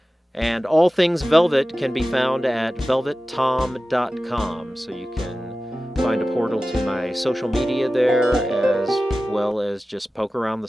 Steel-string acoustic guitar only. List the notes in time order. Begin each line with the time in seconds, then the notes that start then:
1.21 G2 A#3
1.74 F4
1.99 G3 A#3
2.54 F4
2.80 D3
3.33 A#4
3.59 G3
4.12 A#3
4.39 G2 A#3
4.92 F4
5.18 A#2
5.72 C3
5.97 D3 F#3 C4 F4 A4
6.47 D4
6.62 F4
6.74 F#3 C4
7.28 F4
7.53 G2 D4 F4 A#4 D5
8.07 A#4 F5
8.22 D5
8.33 D4 F5
8.50 D5
8.63 C5
8.74 A#4
8.88 G4
9.12 G2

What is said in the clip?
And all things Velvet can be found at velvettom.com. So you can find a portal to my social media there as well as just poke around the